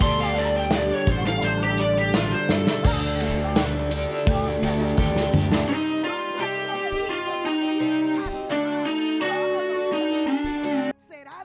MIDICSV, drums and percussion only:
0, 0, Header, 1, 2, 480
1, 0, Start_track
1, 0, Tempo, 708383
1, 7, Time_signature, 4, 2, 24, 8
1, 7396, End_track
2, 0, Start_track
2, 0, Title_t, "Drums"
2, 1, Note_on_c, 9, 42, 101
2, 4, Note_on_c, 9, 36, 113
2, 69, Note_off_c, 9, 42, 0
2, 72, Note_off_c, 9, 36, 0
2, 243, Note_on_c, 9, 42, 73
2, 310, Note_off_c, 9, 42, 0
2, 478, Note_on_c, 9, 42, 99
2, 479, Note_on_c, 9, 38, 111
2, 546, Note_off_c, 9, 42, 0
2, 547, Note_off_c, 9, 38, 0
2, 726, Note_on_c, 9, 36, 94
2, 726, Note_on_c, 9, 42, 80
2, 793, Note_off_c, 9, 42, 0
2, 794, Note_off_c, 9, 36, 0
2, 848, Note_on_c, 9, 38, 29
2, 915, Note_off_c, 9, 38, 0
2, 963, Note_on_c, 9, 42, 103
2, 1031, Note_off_c, 9, 42, 0
2, 1205, Note_on_c, 9, 42, 76
2, 1273, Note_off_c, 9, 42, 0
2, 1448, Note_on_c, 9, 42, 104
2, 1449, Note_on_c, 9, 38, 127
2, 1516, Note_off_c, 9, 42, 0
2, 1517, Note_off_c, 9, 38, 0
2, 1687, Note_on_c, 9, 38, 57
2, 1755, Note_off_c, 9, 38, 0
2, 1809, Note_on_c, 9, 38, 90
2, 1876, Note_off_c, 9, 38, 0
2, 1927, Note_on_c, 9, 49, 111
2, 1929, Note_on_c, 9, 36, 118
2, 1995, Note_off_c, 9, 49, 0
2, 1997, Note_off_c, 9, 36, 0
2, 2170, Note_on_c, 9, 51, 77
2, 2238, Note_off_c, 9, 51, 0
2, 2412, Note_on_c, 9, 51, 98
2, 2413, Note_on_c, 9, 38, 117
2, 2480, Note_off_c, 9, 38, 0
2, 2480, Note_off_c, 9, 51, 0
2, 2651, Note_on_c, 9, 51, 78
2, 2718, Note_off_c, 9, 51, 0
2, 2893, Note_on_c, 9, 36, 127
2, 2893, Note_on_c, 9, 51, 116
2, 2961, Note_off_c, 9, 36, 0
2, 2961, Note_off_c, 9, 51, 0
2, 3137, Note_on_c, 9, 51, 89
2, 3204, Note_off_c, 9, 51, 0
2, 3374, Note_on_c, 9, 36, 94
2, 3374, Note_on_c, 9, 48, 75
2, 3441, Note_off_c, 9, 48, 0
2, 3442, Note_off_c, 9, 36, 0
2, 3498, Note_on_c, 9, 38, 67
2, 3566, Note_off_c, 9, 38, 0
2, 3615, Note_on_c, 9, 45, 87
2, 3683, Note_off_c, 9, 45, 0
2, 3737, Note_on_c, 9, 38, 85
2, 3805, Note_off_c, 9, 38, 0
2, 7396, End_track
0, 0, End_of_file